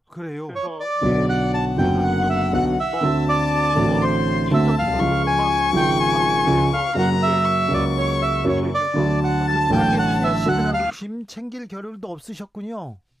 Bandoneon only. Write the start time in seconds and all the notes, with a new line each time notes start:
0.55 C#5
0.80 D5
1.29 F#5
1.54 A5
1.78 G5
1.99 G5
2.04 F#5
2.30 E5
2.54 F#5
2.80 E5
3.29 D5
4.03 C5
4.54 E5
4.79 F5
5.27 G#5
5.77 G5
6.00 G#5
6.74 F5
6.99 F#5
7.23 E5
7.74 D5
7.98 C#5
8.22 E5
8.49 C#5
8.74 D5
9.24 F#5
9.48 A5
9.72 G5
9.99 F#5
10.24 E5
10.48 F#5
10.74 F5